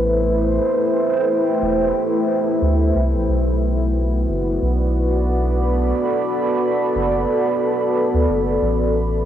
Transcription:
0.00 0.59 A1 loud
0.00 3.29 A3 medium
0.00 5.44 E4 medium
0.00 5.43 B4 medium
0.00 3.29 C5 medium
0.36 3.28 G5 medium
1.62 1.92 E1 medium
2.62 2.92 D2 loud
2.95 3.15 C2 medium
3.14 3.27 A1 medium
3.29 4.26 B1 loud
3.29 8.62 B3 medium
3.43 8.62 F#4 medium
4.29 4.58 F#1 medium
4.29 9.25 D5 medium
4.62 5.92 B1 loud
4.72 9.25 A4 medium
4.72 9.25 B5 medium
6.95 7.25 F#1 medium
8.14 8.27 D2 medium
8.28 8.58 F#1 loud
8.62 9.25 A1 loud
8.62 9.25 A3 medium

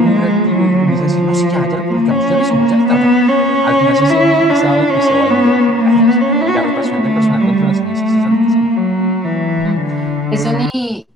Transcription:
0.06 0.46 G#3 loud
0.45 0.87 F#3 loud
0.87 1.90 F3 medium
1.90 2.10 A#3 medium
2.10 2.49 C#4 loud
2.50 2.89 A#3 loud
2.89 3.28 B3 loud
3.29 4.10 C#4 loud
4.10 4.51 E4 loud
4.50 4.90 D4 medium
4.90 5.31 C#4 loud
5.30 5.71 B3 loud
5.71 6.08 A#3 loud
6.07 6.22 B3 medium
6.21 6.33 C#4 medium
6.32 6.42 D4 medium
6.41 6.50 E4 medium
6.49 6.57 F#4 medium
6.56 6.65 E4 medium
6.65 6.75 D4 medium
6.74 6.85 C#4 medium
6.84 6.96 B3 medium
6.96 7.40 A3 loud
7.41 7.85 G3 medium
7.85 8.29 A3 medium
8.30 8.77 A#3 medium
8.77 9.25 F#3 medium
9.24 9.75 E3 medium
9.75 10.70 D3 medium

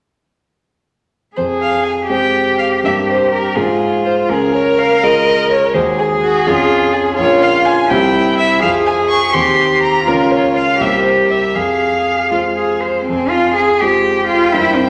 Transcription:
1.36 2.08 F2 soft
1.36 2.06 G#4 soft
1.36 1.44 C5 soft
1.61 1.84 F5 medium
1.84 1.92 G#5 soft
2.08 2.79 G#3 soft
2.08 2.79 C4 soft
2.08 3.57 G4 soft
2.08 2.79 C5 soft
2.08 2.57 G5 medium
2.58 2.66 F5 soft
2.84 3.54 G2 soft
2.84 3.52 A#3 soft
2.84 3.52 C4 soft
2.84 3.53 C5 soft
2.84 2.93 E5 medium
3.09 3.32 C5 medium
3.32 3.57 A#4 soft
3.55 4.27 G#2 soft
3.55 4.25 G#3 soft
3.55 4.31 F4 soft
3.55 4.26 F4 soft
3.55 4.04 G#4 medium
3.55 4.26 C5 soft
4.05 4.13 C5 medium
4.29 5.00 C#2 soft
4.29 4.53 G#4 medium
4.29 5.76 A#4 medium
4.54 4.80 C#5 medium
4.79 5.04 F5 medium
5.03 5.71 G#3 soft
5.03 5.71 F4 soft
5.03 5.71 G#4 soft
5.03 5.50 D#5 medium
5.51 5.73 C#5 medium
5.74 6.44 D#2 soft
5.74 6.42 G#3 soft
5.74 6.43 F#4 soft
5.74 7.16 G#4 medium
5.74 6.43 G#4 soft
5.74 5.82 C5 medium
5.98 6.06 G#4 medium
6.22 6.48 F#4 medium
6.47 7.16 F2 medium
6.47 7.14 C#4 soft
6.47 6.95 F4 medium
6.47 7.14 F4 soft
6.47 7.15 G#4 soft
6.93 7.16 G#4 medium
7.16 7.88 A#1 medium
7.16 7.86 C#4 soft
7.16 7.88 F4 medium
7.16 7.86 F4 soft
7.16 7.86 A#4 soft
7.16 7.44 C#5 medium
7.42 7.66 F5 medium
7.65 7.91 G#5 medium
7.89 8.60 C2 medium
7.89 8.58 C4 soft
7.89 8.62 E4 medium
7.89 8.58 E4 soft
7.89 8.59 G4 soft
7.89 8.37 G5 medium
8.37 8.61 E5 medium
8.60 9.32 F2 medium
8.60 9.30 C4 soft
8.60 9.30 F4 soft
8.60 9.33 G#4 medium
8.60 9.31 G#4 soft
8.60 8.70 F5 medium
8.86 8.94 G#5 medium
9.09 9.35 C#6 medium
9.33 10.05 D#2 soft
9.33 10.03 C4 soft
9.33 10.05 G4 medium
9.33 10.04 G4 soft
9.33 9.82 C6 medium
9.82 10.09 A#5 medium
10.05 10.78 C#2 soft
10.05 10.77 C#4 soft
10.05 10.78 F4 medium
10.05 10.77 F4 soft
10.05 10.33 A#4 medium
10.05 10.77 A#4 soft
10.31 10.55 C#5 medium
10.56 10.83 F5 medium
10.79 11.53 C2 soft
10.79 11.51 A#3 soft
10.79 11.57 G4 soft
10.79 11.52 G4 soft
10.79 11.52 C5 soft
10.79 11.03 E5 medium
11.04 11.32 C5 soft
11.30 11.56 E5 soft
11.54 12.28 F2 soft
11.54 12.26 G#4 soft
11.54 12.81 F5 medium
12.31 13.03 G#3 soft
12.31 12.39 F4 soft
12.31 13.03 F4 soft
12.31 13.04 C5 soft
12.56 12.82 G#4 soft
12.80 13.05 C5 soft
13.06 13.80 F2 soft
13.06 13.31 C4 medium
13.06 13.82 G#5 soft
13.30 13.55 F4 medium
13.55 13.82 G#4 medium
13.80 14.50 G#3 soft
13.80 14.50 F4 soft
13.80 14.27 G4 medium
13.80 14.51 C5 soft
13.80 14.89 G5 medium
14.28 14.54 F4 medium
14.52 14.89 G2 soft
14.52 14.89 A#3 soft
14.52 14.77 E4 medium
14.52 14.89 E4 soft
14.52 14.89 C5 soft
14.76 14.89 C4 medium

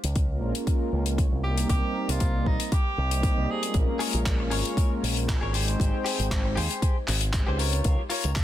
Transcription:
0.04 0.42 C#2 medium
0.04 closed hi-hat medium
0.16 kick loud
0.16 closed hi-hat medium
0.29 1.03 G#3 medium
0.29 1.03 A#3 medium
0.29 1.03 C#4 medium
0.29 1.04 F4 medium
0.29 1.04 A#4 medium
0.42 0.52 A#1 medium
0.55 closed hi-hat medium
0.67 kick loud
0.67 closed hi-hat medium
0.93 1.26 C#2 medium
1.06 1.22 G#3 medium
1.06 1.22 A#3 medium
1.06 1.22 C#4 medium
1.06 1.22 F4 medium
1.06 1.22 C#5 loud
1.06 closed hi-hat medium
1.18 kick loud
1.18 closed hi-hat medium
1.32 1.64 C2 medium
1.44 2.31 G3 medium
1.44 2.31 A#3 medium
1.44 2.32 C4 medium
1.44 2.32 D#4 medium
1.44 1.68 G4 medium
1.44 2.32 A#4 loud
1.58 closed hi-hat medium
1.69 1.80 C2 medium
1.69 2.11 G4 medium
1.69 kick loud
1.69 closed hi-hat medium
2.09 2.46 C2 medium
2.09 2.48 F4 medium
2.09 closed hi-hat medium
2.20 kick loud
2.20 closed hi-hat medium
2.34 2.44 G3 medium
2.34 2.44 A#3 medium
2.34 2.44 C4 medium
2.34 2.44 D#4 medium
2.34 2.44 A#4 medium
2.46 2.56 A#1 medium
2.46 2.74 D#4 medium
2.46 kick medium
2.60 closed hi-hat medium
2.72 3.52 G4 loud
2.72 kick loud
2.72 closed hi-hat medium
2.98 3.31 C2 medium
3.11 3.60 G3 loud
3.11 3.60 A#3 medium
3.11 3.60 C4 medium
3.11 3.60 D#4 medium
3.11 3.60 D#5 loud
3.11 closed hi-hat medium
3.23 kick loud
3.23 closed hi-hat medium
3.37 3.46 C2 medium
3.50 3.75 G#4 medium
3.62 4.36 G#3 medium
3.62 4.36 A#3 medium
3.62 4.37 C#4 medium
3.62 4.37 F4 medium
3.62 4.37 A#4 medium
3.62 closed hi-hat medium
3.74 3.85 A#1 medium
3.74 kick loud
3.74 closed hi-hat medium
3.99 4.20 G#4 loud
3.99 4.20 A#4 loud
3.99 4.20 C#5 loud
3.99 open hi-hat loud
4.13 4.52 A#1 medium
4.13 closed hi-hat medium
4.26 kick loud
4.26 clap loud
4.26 closed hi-hat medium
4.38 5.13 G#3 medium
4.38 5.13 A#3 medium
4.38 5.14 C#4 medium
4.38 5.14 F4 medium
4.38 5.14 A#4 medium
4.38 muted clean electric guitar stroke medium
4.50 4.62 G#1 medium
4.50 4.90 G#4 loud
4.50 4.91 A#4 medium
4.50 4.91 C#5 loud
4.50 open hi-hat medium
4.65 closed hi-hat medium
4.77 kick loud
4.77 closed hi-hat medium
5.03 5.36 A#1 medium
5.03 open hi-hat loud
5.16 5.32 G#3 medium
5.16 5.32 A#3 medium
5.16 5.32 C#4 medium
5.16 5.32 F4 medium
5.16 5.33 C5 loud
5.16 closed hi-hat medium
5.28 muted clean electric guitar stroke soft
5.28 kick loud
5.28 clap loud
5.28 closed hi-hat medium
5.41 5.75 G#1 medium
5.41 5.53 G#4 medium
5.41 5.53 A#4 medium
5.41 5.55 C#5 medium
5.53 6.41 G#3 medium
5.53 6.42 C4 medium
5.53 6.42 D#4 medium
5.53 5.95 G4 medium
5.53 5.96 G#4 medium
5.53 5.96 C5 loud
5.53 6.42 C5 loud
5.53 6.42 G5 medium
5.53 open hi-hat medium
5.68 closed hi-hat medium
5.80 5.90 G#1 medium
5.80 kick loud
5.80 closed hi-hat medium
6.04 6.25 G4 loud
6.04 6.25 G#4 loud
6.04 6.26 C5 loud
6.04 open hi-hat loud
6.19 6.58 G#1 medium
6.19 closed hi-hat medium
6.31 kick loud
6.31 clap loud
6.31 closed hi-hat medium
6.43 6.54 G#3 medium
6.43 6.54 C4 medium
6.43 6.54 D#4 medium
6.43 6.55 G4 medium
6.43 6.55 C5 loud
6.43 muted clean electric guitar stroke medium
6.56 6.67 D#2 medium
6.56 6.96 G4 loud
6.56 6.96 G#4 medium
6.56 6.96 C5 loud
6.56 open hi-hat medium
6.71 closed hi-hat medium
6.82 kick loud
6.82 closed hi-hat medium
7.08 7.41 G#1 medium
7.08 clap soft
7.08 open hi-hat medium
7.21 closed hi-hat medium
7.33 7.44 G#3 medium
7.33 7.44 C4 medium
7.33 7.45 D#4 medium
7.33 7.45 G4 medium
7.33 7.45 C5 medium
7.33 muted clean electric guitar stroke soft
7.33 kick loud
7.33 clap loud
7.33 closed hi-hat medium
7.47 7.80 C#2 medium
7.47 7.57 G#3 medium
7.47 7.57 C4 medium
7.47 7.57 D#4 medium
7.47 7.58 G4 medium
7.47 7.57 G4 medium
7.47 7.59 G#4 medium
7.47 7.59 C5 medium
7.47 7.57 C5 loud
7.58 8.00 F4 medium
7.58 8.01 A#4 medium
7.58 8.01 C#5 loud
7.58 open hi-hat medium
7.73 closed hi-hat medium
7.84 7.95 C#2 medium
7.84 kick loud
7.84 closed hi-hat medium
8.10 8.30 F4 loud
8.10 8.30 A#4 loud
8.10 8.31 C#5 loud
8.10 open hi-hat loud
8.24 8.43 C#2 medium
8.24 closed hi-hat medium
8.36 kick loud
8.36 clap loud
8.36 closed hi-hat medium

